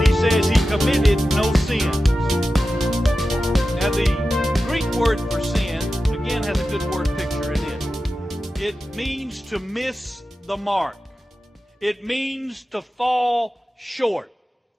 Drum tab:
HH |x-xxxxxxxxxxxxxx|x-xxxxxxxxxxxxxx|x-xxxxxxxxxxxxxx|x-xxxxxxxxxxxxxx|
SD |----o-------o---|----o----o--o---|----o-------o---|----o----o--o---|
BD |o---o---o---o---|o---o---o---o---|o---o---o---o---|o---o---o---o---|

HH |x-xxxxxxxxxxxxxx|x-xxxxxxxxxxxxxx|x-xxxxxxxxxxxxxx|
SD |----o-------o---|----o----o--o---|----o-------oo--|
BD |o---o---o---o---|o---o---o---o---|o---o---o---o---|